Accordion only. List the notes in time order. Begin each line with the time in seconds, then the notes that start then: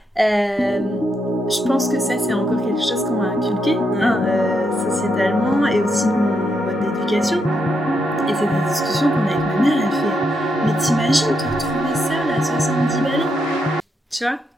0.58 B2 F#3 D#4 G#4
4.01 G#2 B3 A#4
7.44 D#3 C#4 F4 F#4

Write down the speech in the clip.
Euh, je pense que ça, c'est encore quelque chose qu'on m'a inculqué hein, euh, sociétalement et aussi de mon mode d'éducation. Et c'est des discussions qu'on a avec ma mère. Elle fait euh, Mais t'imagines te retrouver seule à 70 balais? Tu vois?